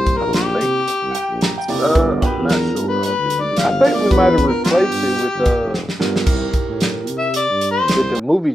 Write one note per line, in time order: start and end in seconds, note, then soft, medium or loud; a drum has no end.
0.00 0.17 C2 medium
0.00 0.81 A#3 medium
0.00 0.81 D#4 medium
0.00 0.81 E4 medium
0.00 0.81 G4 medium
0.00 0.19 C5 loud
0.06 kick medium
0.06 closed hi-hat medium
0.17 0.34 A#4 medium
0.21 0.56 A#1 medium
0.33 1.65 G4 medium
0.33 snare loud
0.33 closed hi-hat medium
0.61 0.85 C3 medium
0.61 closed hi-hat medium
0.88 closed hi-hat medium
1.03 1.14 C2 medium
1.11 1.14 F#5 medium
1.11 1.41 G5 medium
1.11 closed hi-hat medium
1.30 1.54 A#1 medium
1.41 1.56 A#5 medium
1.41 snare loud
1.41 closed hi-hat medium
1.58 1.68 G5 medium
1.68 1.93 C3 medium
1.68 1.94 A#3 medium
1.68 1.94 D#4 medium
1.68 1.94 E4 medium
1.68 1.94 G4 medium
1.68 1.83 D5 medium
1.68 open hi-hat medium
1.84 1.95 A#4 medium
1.95 2.20 G1 medium
1.95 2.97 B3 medium
1.95 2.97 D4 medium
1.95 2.97 F4 medium
1.95 2.97 A#4 medium
1.95 2.23 D5 medium
1.95 kick loud
1.95 closed hi-hat medium
2.22 2.48 G4 medium
2.22 2.50 B4 medium
2.22 kick medium
2.22 closed hi-hat medium
2.38 2.78 E2 medium
2.49 2.84 A#4 medium
2.49 snare loud
2.49 closed hi-hat medium
2.76 3.14 G2 medium
2.76 closed hi-hat medium
2.88 3.04 B4 medium
3.03 3.42 B4 medium
3.03 closed hi-hat medium
3.17 3.58 D2 medium
3.30 closed hi-hat medium
3.41 3.61 D5 medium
3.56 3.81 G1 medium
3.56 3.96 F5 medium
3.56 snare loud
3.56 closed hi-hat medium
3.84 4.10 B3 medium
3.84 4.10 D4 medium
3.84 4.10 F4 medium
3.84 4.10 A#4 medium
3.84 snare soft
3.84 open hi-hat medium
3.95 4.14 D5 medium
3.99 4.10 B1 medium
4.11 4.48 E2 medium
4.11 5.12 B3 medium
4.11 5.12 D4 medium
4.11 5.12 F4 medium
4.11 5.12 B4 medium
4.11 4.47 B4 medium
4.11 kick loud
4.11 closed hi-hat medium
4.38 kick medium
4.38 closed hi-hat medium
4.48 4.64 A#4 medium
4.64 5.96 G4 medium
4.64 snare loud
4.64 closed hi-hat medium
4.92 5.16 G2 medium
4.92 open hi-hat medium
5.19 closed hi-hat medium
5.34 5.45 G1 medium
5.46 kick medium
5.46 closed hi-hat medium
5.61 5.85 F1 medium
5.74 snare medium
5.89 snare medium
6.00 6.24 G2 medium
6.00 6.25 B3 medium
6.00 6.25 D4 medium
6.00 6.25 F4 medium
6.00 6.25 A#4 medium
6.00 snare medium
6.16 snare medium
6.26 6.51 C2 medium
6.26 7.27 D#4 medium
6.26 7.28 E4 medium
6.26 7.27 G4 medium
6.26 7.27 A#4 medium
6.26 kick loud
6.26 closed hi-hat medium
6.26 splash medium
6.53 kick medium
6.53 closed hi-hat medium
6.69 7.10 A2 medium
6.80 snare loud
6.80 closed hi-hat medium
7.07 7.45 C3 medium
7.07 closed hi-hat medium
7.18 7.34 E5 medium
7.34 7.69 D5 loud
7.34 closed hi-hat medium
7.50 7.90 G2 medium
7.61 closed hi-hat medium
7.72 8.20 C5 medium
7.88 8.13 C2 loud
7.88 snare loud
7.88 closed hi-hat medium
8.15 8.20 A#3 medium
8.15 8.20 D#4 medium
8.15 8.20 E4 medium
8.15 8.20 G4 medium
8.15 open hi-hat medium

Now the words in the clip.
I don't think. Uh, I'm not sure. I don't think we did. I think we might have replaced it with uh with the movie